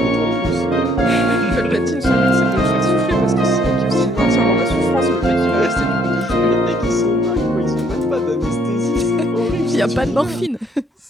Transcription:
Already playing: tuba A#1, trombone section F3 A#3, euphonium C#4, woodwind section A#4, cornet C#5, piccolo C#6
0.18 french horn section A#3 C#4 F4, euphonium D#4
0.31 snare
0.44 tuba F2, euphonium F4, concert bass drum, snare
0.71 french horn section A#3 C#4 F4, euphonium C#4, woodwind section C5, cornet D#5, piccolo D#6
0.84 snare
0.97 tuba A#1, woodwind section C#5, cornet F5, piccolo F6, concert bass drum, snare
1.25 french horn section A#3 C#4 F4
1.51 tuba F2, concert bass drum, snare
1.77 french horn section A#3 C#4 F4
2.04 tuba C2, trombone section D#3 A3, euphonium C4, woodwind section C5, cornet F5, piccolo F6, concert bass drum, snare, crash
2.31 french horn section A3 D#4 F4
2.44 snare
2.57 tuba C2, euphonium D#4, woodwind section C5, cornet D#5, piccolo D#6, concert bass drum, snare
2.84 french horn section A3 D#4 F4
2.98 snare
3.10 tuba C2, euphonium F4, woodwind section A4, cornet C5, piccolo C6, concert bass drum, snare
3.37 french horn section A3 D#4 F4, woodwind section C5, cornet D#5, piccolo D#6
3.51 snare
3.64 tuba C2, euphonium C4, concert bass drum, snare
3.90 french horn section A3 D#4 F4, euphonium D#4, woodwind section A4, cornet C5, piccolo C6, snare
4.17 tuba A#1, trombone section F3 A#3, euphonium C#4, woodwind section A#4, cornet C#5, piccolo C#6, concert bass drum, snare
4.43 french horn section A#3 C#4 F4, euphonium F4
4.57 snare
4.70 tuba F2, euphonium D#4, concert bass drum, snare
4.96 french horn section A#3 C#4 F4, euphonium C#4, woodwind section C5, cornet D#5, piccolo D#6
5.10 snare
5.22 tuba F2, trombone section D#3 A3, euphonium C4, woodwind section C5, cornet F5, piccolo F6, concert bass drum, snare
5.50 french horn section A3 D#4 F4, euphonium A3
5.63 snare
5.76 tuba C2, euphonium C#4, concert bass drum, snare
6.03 french horn section A3 D#4 F4, euphonium C4, snare
6.29 tuba A#1, trombone section F3 A#3, euphonium A#3, french horn section A#3 C#4 F4, woodwind section C5, cornet D#5, piccolo D#6, concert bass drum, snare, crash
6.69 snare
6.83 tuba A#1, french horn section A#3 C#4 F4, euphonium F4, woodwind section A#4, cornet C#5, piccolo C#6, concert bass drum, snare
7.09 euphonium C#4
7.23 snare
7.36 tuba D#2, trombone section F#3 C4, french horn section C4 D#4 F#4, euphonium D#4, woodwind section F#4, cornet C5, piccolo C6, concert bass drum, snare
7.63 woodwind section F#4, cornet A#4, piccolo A#5
7.76 snare
7.89 tuba F2, trombone section F3 D#4, french horn section C4 D#4 F4, euphonium C4, woodwind section F4, cornet A4, piccolo A5, concert bass drum, snare
8.16 woodwind section A4, cornet C5, piccolo C6, snare
8.42 tuba A#2, trombone section F3 C#4, french horn section A#3 C#4 F4, euphonium C#4, woodwind section A#4, cornet C#5, piccolo C#6, concert bass drum, snare
8.82 snare
8.96 tuba A#2, trombone section F3, concert bass drum, snare
9.35 snare
9.49 tuba A#2, trombone section D#3, concert bass drum, snare
10.02 tuba A#2, trombone section C#3, concert bass drum, snare
10.30 trombone section F3

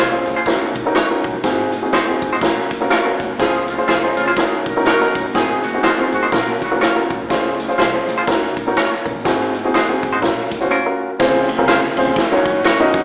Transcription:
Already playing: upright bass C2
0.12 grand piano C#4 F4 G#4 C5
0.26 upright bass C#2, closed hi-hat
0.36 clean electric guitar F4 G#4 C5
0.46 upright bass D#2, grand piano C#4 D#4 F#4 A#4, kick, snare, closed hi-hat
0.75 upright bass A#1, kick, closed hi-hat
0.86 grand piano C#4 D#4 F#4 A#4
0.95 clean electric guitar D#4 F#4 C#5, snare, closed hi-hat
1.10 grand piano C#4 D#4 F#4 A#4
1.24 upright bass A#1, kick, closed hi-hat
1.34 upright bass A1
1.43 upright bass G#1, grand piano C4 D#4 F#4 G#4, kick, snare, closed hi-hat
1.72 closed hi-hat
1.82 grand piano C4 D#4 F#4 G#4
1.92 upright bass F#1, clean electric guitar D#4 F#4 C5, snare, closed hi-hat
2.07 grand piano C4 D#4 F#4 G#4
2.22 upright bass G#1, kick, closed hi-hat
2.33 clean electric guitar D#4 F#4 C5
2.41 upright bass A#1, grand piano C#4 F4 F#4 A#4, kick, snare, closed hi-hat
2.71 upright bass F1, kick, closed hi-hat
2.81 grand piano C#4 F4 F#4 A#4
2.90 clean electric guitar F4 A#4 C#5, snare, closed hi-hat
3.05 grand piano C#4 F4 F#4 A#4
3.20 upright bass F1, kick, snare, closed hi-hat
3.29 upright bass D2
3.39 upright bass C#2, horn section F3 C#4 G#4, grand piano C#4 F4 G#4 C5, kick, snare, closed hi-hat
3.68 horn section C#3 C4 F4, closed hi-hat
3.78 grand piano C#4 F4 G#4 C5
3.88 upright bass C2, horn section D#3 C4 D#4, clean electric guitar F4 G#4 C5, snare, closed hi-hat
4.03 grand piano C#4 F4 G#4 C5
4.17 upright bass C#2, horn section C#3 C4 F4, closed hi-hat
4.28 clean electric guitar F4 G#4 C5
4.36 upright bass D#2, horn section G#3 F4 G#4, grand piano C#4 D#4 F#4 A#4, kick, snare, closed hi-hat
4.66 upright bass A#1, horn section F#3 D#4 A#4, kick, closed hi-hat
4.76 grand piano C#4 D#4 F#4 A#4
4.85 horn section F#3 D#4 A#4, clean electric guitar D#4 F#4 C#5, snare, closed hi-hat
5.01 grand piano C#4 D#4 F#4 A#4
5.15 upright bass A#1, kick, snare, closed hi-hat
5.24 upright bass A1
5.34 upright bass G#1, horn section D#3 C4 G#4, grand piano C4 D#4 F#4 G#4, kick, snare, closed hi-hat
5.64 horn section D#3 C4 F#4, closed hi-hat
5.73 grand piano C4 D#4 F#4 G#4
5.83 horn section F3 C#4 F4, clean electric guitar D#4 F#4 C5, snare, closed hi-hat
5.97 grand piano C4 D#4 F#4 G#4, muted upright bass stroke
6.12 upright bass D#2, horn section D#3 C4 F#4, closed hi-hat
6.23 clean electric guitar D#4 F#4 C5
6.32 upright bass A#2, horn section F#3 F4 A#4, grand piano C#4 F4 F#4 A#4, kick, snare, closed hi-hat
6.62 upright bass C#2, horn section C#3 A#3 F#4, kick, closed hi-hat
6.71 grand piano C#4 F4 F#4 A#4
6.81 clean electric guitar F4 A#4 C#5, snare, closed hi-hat
6.95 grand piano C#4 F4 F#4 A#4
7.10 upright bass A#1, kick, closed hi-hat
7.20 upright bass D2
7.29 upright bass C#2, grand piano C#4 F4 G#4 C5, kick, snare, closed hi-hat
7.60 closed hi-hat
7.68 grand piano C#4 F4 G#4 C5
7.78 upright bass C2, clean electric guitar F4 G#4 C5, snare, closed hi-hat
7.93 grand piano C#4 F4 G#4 C5
8.07 upright bass C#2, closed hi-hat
8.18 clean electric guitar F4 G#4 C5
8.27 upright bass D#2, grand piano C#4 D#4 F#4 A#4, kick, snare, closed hi-hat
8.57 upright bass A#1, kick, closed hi-hat
8.67 grand piano C#4 D#4 F#4 A#4
8.77 grand piano F4 C#5, clean electric guitar F#4 A#4 C#5, snare, closed hi-hat
9.05 upright bass A#1, grand piano C#4 A#4, kick, closed hi-hat
9.15 upright bass A1
9.25 upright bass G#1, grand piano C4 D#4 F#4 G#4, kick, snare, closed hi-hat
9.54 closed hi-hat
9.64 grand piano C4 D#4 F#4 G#4
9.74 upright bass F#1, clean electric guitar D#4 F#4 C5, snare, closed hi-hat
9.89 grand piano C4 D#4 F#4 G#4
10.03 upright bass G#1, kick, closed hi-hat
10.13 clean electric guitar D#4 F#4 C5
10.22 upright bass A#1, grand piano C#4 F4 F#4 A#4, kick, snare, closed hi-hat
10.51 upright bass C#2, kick, closed hi-hat
10.61 grand piano C#4 F4 F#4 C5
10.71 clean electric guitar C#4 F4 A#4
10.85 grand piano C#4 F4 F#4 A#4
11.19 upright bass C#2, tonewheel organ C#3 C4 F4, grand piano C4 C#4 F4 G#4 C5, kick, snare, ride, tambourine
11.48 ride, tambourine
11.58 upright bass C2, grand piano C4 C#4 F4 G#4 A#4
11.68 clean electric guitar F4 G#4 C5, snare, ride, tambourine
11.97 upright bass C#2, grand piano C4 C#4 F4 G#4 C5, ride, tambourine
12.07 upright bass C#2
12.16 upright bass D#2, tonewheel organ D#3 C#4 F#4, kick, snare, ride, tambourine
12.31 grand piano C#4 D#4 F#4 A#4 C#5, muted upright bass stroke
12.45 upright bass F#2, kick, ride, tambourine
12.64 clean electric guitar F#4 A#4 C#5, snare, ride, tambourine
12.80 grand piano C#4 D#4 F#4 A#4 D#5
12.94 upright bass D#2, kick, snare, ride, tambourine

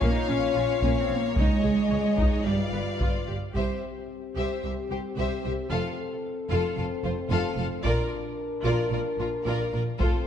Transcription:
Already playing: cello section C#4, french horn section F4 C#5, violin section C#5 F5
0.01 double bass section A#1, viola section A#3, taiko
0.11 cello section D#4
0.28 double bass section A#1, cello section C#4, viola section C#4
0.56 double bass section A#1, viola section F4
0.82 double bass section A#1, viola section A#3, cello section C#4, taiko
1.01 cello section C4
1.09 double bass section A#1, viola section C#4
1.19 cello section A#3
1.36 double bass section C#2, cello section G#3, viola section D#4, french horn section G#4 D#5, violin section D#5, taiko
1.63 double bass section C#2, viola section G#4
1.90 double bass section C#2, viola section C#5
2.18 double bass section C#2, viola section D#4, taiko
2.45 double bass section G1, cello section G3, french horn section F4 B4, viola section G4, violin section D5 F5
2.73 double bass section G1, viola section B4
3.00 double bass section G1, viola section F4, taiko
3.27 double bass section G1, viola section G4
3.54 double bass section C2, cello section C2, french horn section C4 G4, viola section G4, violin section C5 E5, taiko
4.36 double bass section C2, cello section C2, viola section G4, violin section C5 E5
4.63 double bass section C2, cello section C2, viola section G4, violin section C5 E5
4.90 double bass section C2, cello section C2, viola section G4, violin section G4 C5
5.17 double bass section C2, cello section C2, viola section G4, violin section C5 E5
5.44 double bass section C2, cello section C2, viola section G4, violin section C5 E5
5.70 double bass section F1, cello section F2, viola section F4, french horn section A4, violin section A4 F5
6.50 double bass section F1, cello section F2, viola section F4, violin section A4 F5
6.77 double bass section F1, cello section F2, viola section F4, violin section A4 F5
7.03 double bass section F1, cello section F2, viola section F4, violin section F4 C5
7.30 double bass section F1, cello section F2, viola section F4, violin section A4 F5
7.57 double bass section F1, cello section F2, viola section F4, violin section A4 F5
7.83 double bass section A#1, cello section A#2, french horn section D4 A#4, viola section F4, violin section A#4 D5, taiko
8.64 double bass section A#1, cello section A#2, viola section F4, violin section A#4 D5
8.91 double bass section A#1, cello section A#2, viola section F4, violin section A#4 D5
9.18 double bass section A#1, cello section A#2, violin section F4 A#4, viola section F4
9.46 double bass section A#1, cello section A#2, viola section F4, violin section A#4 D5
9.73 double bass section A#1, cello section A#2, viola section F4, violin section A#4 D5
9.99 double bass section F1, cello section F2, french horn section C4 A4, viola section F4, violin section A4 C5, taiko

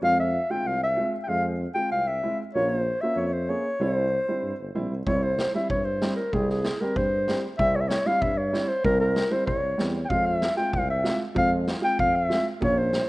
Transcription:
0.02 tuba F2, upright piano G#3 C4 F4, clarinet F5
0.20 clarinet E5
0.50 upright piano G#3 C4 F4, clarinet G5
0.64 tuba C2, clarinet F5
0.83 clarinet E5
0.96 upright piano G#3 C4 F4
1.23 upright piano G#3 C4, clarinet G5
1.27 tuba F2, upright piano G#4, clarinet F5
1.75 upright piano G#3 C4 F4, clarinet G5
1.91 tuba C2, clarinet F5
2.07 clarinet E5
2.23 upright piano G#3 C4 E4
2.55 tuba A#1, upright piano A#3 C#4 F4, clarinet C#5
2.68 clarinet C5
3.01 upright piano A#3 C#4 F4, clarinet E5
3.16 tuba F2, clarinet C#5 E5
3.25 clarinet C#5
3.33 clarinet C5
3.49 upright piano A#3 C#4 G#4, clarinet C#5
3.80 tuba C2, upright piano G3 C4 E4, clarinet C#5
3.94 clarinet C5
4.28 upright piano G3 C4 E4
4.43 tuba G2
4.59 tuba G1
4.74 tuba A#1, upright piano G3 C4 E4
4.90 tuba C2
5.06 tuba C2, upright piano G3 C4 E4, clarinet C#5, kick
5.23 clarinet C5
5.38 snare
5.54 upright piano G3 C4 E4, clarinet E5
5.70 tuba G2, clarinet C#5, kick
5.85 clarinet C5
6.01 upright piano G3 C4 E4, snare
6.16 clarinet A#4
6.33 tuba C2, upright piano G3 C4 G4, clarinet G#4, kick
6.49 clarinet G#4, snare
6.64 snare
6.81 upright piano G3 C4 G4, clarinet A#4
6.96 tuba G2, clarinet C5, kick
7.28 upright piano G3 C4 G4, snare
7.58 tuba C2, upright piano G3 C4 G4, clarinet E5, kick
7.76 clarinet C#5
7.81 clarinet E5
7.88 clarinet C#5, snare
8.06 upright piano G3 C4 E4, clarinet F5
8.22 tuba G2, clarinet E5, kick
8.37 clarinet C#5
8.53 upright piano G3 C4 E4, snare
8.68 clarinet C5
8.84 tuba C2, upright piano G3 C4 G4, clarinet A#4, kick
9.00 clarinet A#4
9.16 snare
9.31 upright piano G3 C4 E4, clarinet C5
9.47 tuba C2, clarinet C#5, kick
9.78 tuba E2, upright piano G3 C4 G4, snare
10.05 clarinet F5 G5
10.10 tuba F2, upright piano G#3 C4 F4, kick
10.26 clarinet E5
10.42 snare
10.56 upright piano G#3 C4 F4, clarinet G5
10.73 tuba C2, clarinet F5, kick
10.90 clarinet E5
11.03 upright piano G#3 C4 F4, snare
11.35 tuba F2, upright piano G#3 C4 F4, clarinet F5, kick
11.67 snare
11.81 upright piano G#3 C4 F4, clarinet G5
11.99 tuba F2, clarinet F5, kick
12.16 clarinet E5
12.29 upright piano G#3 C4 F4, snare
12.60 tuba A#1, upright piano A#3 C#4 F4, clarinet C#5, kick
12.78 clarinet C5
12.93 snare

